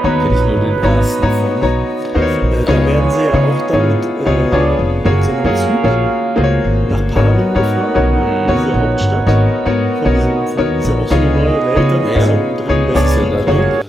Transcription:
Already playing: horn section F#3 D#4 B4, grand piano B3 D#4 F#4 C#5 A#5
0.04 upright bass D#2, grand piano B3 D#4 F#4 C#5 A#5
0.30 upright bass A#1
0.57 upright bass G1
0.83 upright bass G#1, grand piano B3 D#4 F#4 C#5 A#5
1.22 upright bass G#2, grand piano B3 D#4 F#4 C#5 A#5
1.61 upright bass B1, grand piano B3 D#4 F#4 C#5 A#5
2.14 upright bass D#2, grand piano B3 D#4 F#4 A#4 C5
2.22 grand piano C#5
2.42 upright bass A#1
2.67 upright bass C#2, horn section G#3 F4 C#5, grand piano B3 D#4 F4 G#4 C#5
3.33 upright bass C#3, grand piano B3 D#4 F4 G#4 C#5
3.73 upright bass G#2, grand piano B3 D#4 E4 G#4 C#5
3.80 grand piano F4
4.25 upright bass C#2, grand piano B3 D#4 F4 G#4 C#5
4.52 upright bass C#2, grand piano B3 D4 F4 G#4 C#5, horn section B3 G#4 D5
4.79 upright bass F1
5.05 upright bass F#1, grand piano A#3 F4 F#4 G#4 C#5, horn section C#4 A#4 F5
5.44 upright bass F#2, grand piano A#3 F4 F#4 G#4 C#5
5.84 upright bass A#1, grand piano A#3 F4 F#4 G#4 C#5
6.36 upright bass C#2, grand piano A#3 F4 F#4 G#4 C5
6.44 grand piano C#5
6.64 upright bass G#1
6.90 upright bass G1
7.15 upright bass G#1, grand piano B3 D#4 F#4 A#4 C#5, horn section D#4 C#5 F#5
7.55 upright bass G#2, grand piano B3 D#4 F#4 A#4 C#5
7.95 upright bass B1, grand piano B3 D#4 F#4 A#4 C#5
8.48 upright bass D#2, grand piano B3 D#4 F#4 A#4 C#5
8.74 upright bass A#1
9.01 upright bass G1
9.26 upright bass G#1, grand piano B3 D#4 F#4 A#4 C#5
9.65 upright bass G#2, grand piano B3 D#4 F#4 A#4 C#5
10.05 upright bass B1, grand piano B3 D#4 F#4 A#4 C#5
10.57 upright bass D#2, grand piano B3 D#4 F#4 A#4 C#5
10.85 upright bass A#1
11.10 upright bass C#2, grand piano B3 D#4 F4 G#4 C#5, horn section B3 G#4 D#5
11.75 upright bass C#3, grand piano B3 D#4 F4 G#4 C#5
12.15 upright bass G#2, grand piano B3 D#4 F4 G#4 C#5
12.68 upright bass C#2, grand piano B3 D#4 F4 G#4 C#5
12.94 upright bass C#2, grand piano B3 D4 F4 G#4 C#5, horn section B3 G#4 D5
13.21 upright bass F1
13.47 upright bass F#1, grand piano A#3 F4 F#4 G#4 C#5, horn section A#3 G#4 C#5

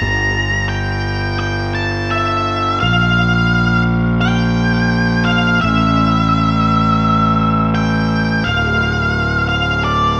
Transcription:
0.00 fingered electric bass G1, lead electric guitar A#5
0.69 lead electric guitar G5
1.40 lead electric guitar G5
1.75 lead electric guitar A5
2.11 lead electric guitar E5
2.80 fingered electric bass A#1, lead electric guitar F5
4.21 lead electric guitar G5
5.25 lead electric guitar F5
5.61 fingered electric bass A1, lead electric guitar E5
7.75 lead electric guitar G5
8.44 fingered electric bass D1, lead electric guitar F5
9.49 lead electric guitar F5
9.84 lead electric guitar D5

